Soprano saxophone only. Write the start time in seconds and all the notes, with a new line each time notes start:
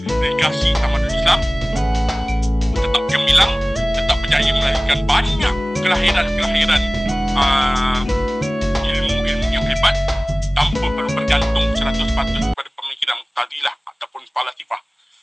0.10 B4
0.43 C#5
0.76 D5
1.09 E5
1.76 F#5
2.76 B4
3.09 C#5
3.76 E5
4.43 E5
5.43 B4
5.76 C#5
6.09 D5
6.43 E5
7.09 F#5
8.09 B4
8.42 C#5
9.09 D5
9.42 E5
10.75 B4
11.09 C#5
11.75 E5
12.43 F#5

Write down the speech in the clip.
legasi tamadun Islam. Tetap gemilang, tetap berjaya melahirkan banyak kelahiran-kelahiran uh, ilmu-ilmu yang hebat tanpa perlu bergantung 100% pada pemikiran tadilah ataupun falasifah.